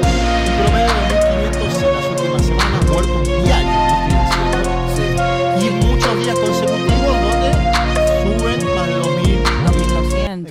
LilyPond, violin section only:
\new Staff \with { instrumentName = "Violin section" } { \time 4/4 \key bes \minor \tempo 4 = 140 f''8 ees''4 f''8. ees''8 des''8. ees''8 | des''4 c''8 bes'4 c''4 des''8 | f''8 ees''4 f''8. ees''8 des''8. ees''8 | des''4 c''8 bes'4 c''4 ees''8 |
f''8 ees''4 f''8. ees''8 des''8. ees''8 | des''4 c''8 bes'4 c''4 des''8 | }